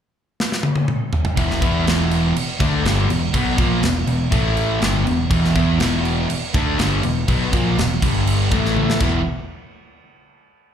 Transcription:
0.40 snare
0.52 snare
0.63 high tom
0.75 high tom
0.88 mid tom
1.13 floor tom
1.25 floor tom
1.36 picked electric bass E1, distorted electric guitar E2 B2 E3, kick, crash
1.50 snare
1.62 picked electric bass E2, distorted electric guitar E3 B3 E4, kick, crash
1.85 picked electric bass E1, distorted electric guitar E2 B2 E3, snare, crash
2.11 crash
2.36 muted distorted electric guitar stroke, crash
2.59 picked electric bass D2, distorted electric guitar D3 A3 D4, kick, crash
2.84 picked electric bass G1, distorted electric guitar G2 D3 G3, snare, crash
3.09 picked electric bass E1, distorted electric guitar E2 B2, crash
3.34 picked electric bass B1, distorted electric guitar B2 F#3 B3, kick, crash
3.58 picked electric bass A#1, distorted electric guitar A#2 F3 A#3, kick, crash
3.82 picked electric bass E1, distorted electric guitar E2 B2, snare, crash
4.06 picked electric bass E1, distorted electric guitar E2 B2, crash
4.31 picked electric bass A1, distorted electric guitar A2 E3 A3, kick, crash
4.57 crash
4.80 picked electric bass G1, distorted electric guitar G2 D3 G3, snare, crash
5.05 picked electric bass E1, distorted electric guitar E2 B2, crash
5.29 picked electric bass E1, distorted electric guitar E2 B2 E3, kick, crash
5.44 snare
5.53 picked electric bass E2, distorted electric guitar E3 B3 E4, kick, crash
5.78 picked electric bass E1, distorted electric guitar E2 B2 E3, snare, crash
6.05 crash
6.29 muted picked electric bass stroke, muted distorted electric guitar stroke, crash
6.54 picked electric bass D2, distorted electric guitar D3 A3 D4, kick, crash
6.78 picked electric bass G1, distorted electric guitar G2 D3 G3, snare, crash
7.03 picked electric bass E1, distorted electric guitar E2 B2, crash
7.27 picked electric bass B1, distorted electric guitar B2 F#3 B3, kick, crash
7.52 picked electric bass A#1, distorted electric guitar A#2 F3 A#3, kick, crash
7.77 picked electric bass E1, distorted electric guitar E2 B2, snare, crash
8.02 picked electric bass G1, distorted electric guitar G2 D3 G3, kick, crash
8.27 crash
8.51 picked electric bass A1, distorted electric guitar A2 E3 A3, kick, crash
8.65 snare
8.77 high tom
8.90 snare
9.00 picked electric bass E1, distorted electric guitar E2 B2 E3 G3 B3 E4, kick, crash

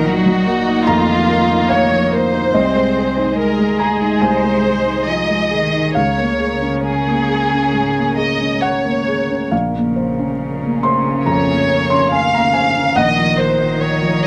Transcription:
Already playing: felt piano A#1 F3 D#4 A#4 F#5, string section A#3 D#4 D#5
0.05 cello F#3, violin section F#4
0.26 felt piano F#3
0.46 cello A#3, felt piano A#4
0.68 felt piano D#4
0.87 felt piano F2 A#5, violin section F4
1.10 felt piano F3
1.30 felt piano A#4
1.50 felt piano D#4
1.70 violin section C#5, felt piano F5
1.91 felt piano F3
2.13 felt piano A#4, violin section C5
2.34 felt piano D#4
2.54 felt piano C2 D#5, string section G#3 G#4 D#5, cello C4
2.75 felt piano G#3
2.97 felt piano G#4
3.17 felt piano D#4
3.38 cello G#3, violin section A#4
3.59 felt piano G#3
3.79 violin section G#4, felt piano G#4 A#5
4.02 felt piano D#4
4.21 felt piano C2 G#5, violin section C5
4.44 felt piano G#3
4.65 felt piano G#4
4.86 felt piano D#4
5.08 cello F3, violin section D#5
5.29 felt piano G#3
5.51 cello D#3, felt piano G#4
5.73 felt piano D#4
5.95 felt piano C#2 F5, cello C#3, string section G#3 A#4 C#5, violin section C#5
6.18 felt piano A#3
6.40 felt piano G#4
6.61 felt piano C#4
6.83 violin section G#4
7.06 felt piano A#3
7.28 felt piano G#4
7.52 felt piano C#4
7.73 felt piano G#2
7.95 felt piano A#3
8.16 felt piano G#4, violin section D#5
8.40 felt piano C#4
8.62 violin section C#5, felt piano F#5
8.84 felt piano A#3
9.08 felt piano G#4
9.30 felt piano C#4
9.51 felt piano A#1 F5, cello C#3, string section F3 C#4 A#4
9.75 felt piano A#3
9.96 felt piano C5
10.19 felt piano C#4
10.63 felt piano A#3
10.83 felt piano C5 C6
11.06 felt piano C#4
11.26 felt piano F2 A#5, violin section C#5
11.48 felt piano A#3
11.70 felt piano C#5
11.90 felt piano C#4 C6
12.12 violin section F5, felt piano G#5
12.33 felt piano A#3 A#5
12.53 felt piano C5 G#5
12.76 felt piano C#4
12.96 felt piano A#1 F#5, cello D#3, string section F3 A#4 D#5, violin section D#5
13.18 felt piano F3
13.38 felt piano A#4, violin section C5
13.60 felt piano D#4
13.81 violin section C#5
14.02 felt piano F3
14.23 violin section D#5

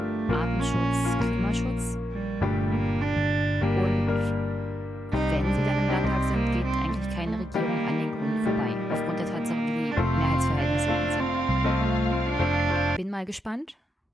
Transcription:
Already playing: picked electric bass G1, grand piano D4 F4 G4 A4 A#4
0.00 cello A3
0.29 picked electric bass A#1, grand piano A#2 A#3 C#4 F4 A#4, cello A#3
0.60 cello C#4
0.74 picked electric bass A#1
1.04 grand piano A#3 C#4 F4 A#4
1.20 picked electric bass A#1, grand piano A#3 C#4 F4 A#4, cello A#3
2.12 cello G3
2.41 picked electric bass G1, grand piano G2 A#2 G3 D4 G4, cello A3
2.72 cello A#3
3.01 cello D4
3.17 picked electric bass G1
3.61 picked electric bass G1, grand piano G3 A#3 D4 G4, cello A#3
4.07 grand piano G3 A#3 D4 A#4
5.13 picked electric bass C2, grand piano C3 G3 C4 D#4 G4, cello D#4
5.44 cello D4
5.58 picked electric bass C2
5.88 grand piano G3 C4 D#4 G4
6.04 picked electric bass C2, grand piano G3 C4 D#4 G4, cello C4
6.35 cello A#3
6.65 cello C4
6.89 cello A3
6.95 cello G3
7.26 cello A3
7.54 grand piano D#3 G3 A#3 D#4 G4, cello A#3
8.17 cello A3
8.46 grand piano A#2 G3 D#4 G4
8.78 cello G3
8.90 grand piano G3 A#3 D#4 G4
9.38 cello A#3
9.91 cello D4
9.96 picked electric bass F1, grand piano A3 C4 F4 A4 C5, cello C4, violin section F4 F5
10.60 cello D4
10.88 grand piano A3 C4 F4 A4 F5
11.20 cello C4
11.49 picked electric bass C2
11.64 grand piano A3 C4 F4 A4 D#5
11.81 cello A3
12.11 cello C4
12.26 cello D4
12.39 picked electric bass F1, grand piano A3 C4 F4 A4 C5
12.70 grand piano A3 C4 F4 A4 C5

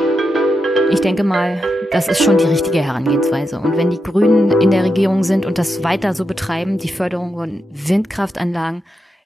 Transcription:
Already playing: synth keys D4 E4 G4 B4
0.19 balafon F4 A4
0.34 synth keys D4 E4 G4 B4, balafon F4 A4
0.64 balafon G4 B4
0.75 synth keys D4 E4 G4 B4, balafon G4 B4
1.34 balafon B4 D5
1.63 balafon G4 B4
1.92 balafon C5 E5
2.08 balafon B4 D5
2.20 synth keys D4 E4 G4 B4
3.06 synth keys D4 E4 G4 B4
3.64 synth keys D4 E4 G4 B4
4.21 synth keys D4 E4 G4 B4
4.50 synth keys A2 C4 E4 G4 B4

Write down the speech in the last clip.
ich denke mal, das ist schon die richtige Herangehensweise. Und wenn die Grünen in der Regierung sind und das weiter so betreiben, die Förderung von Windkraftanlagen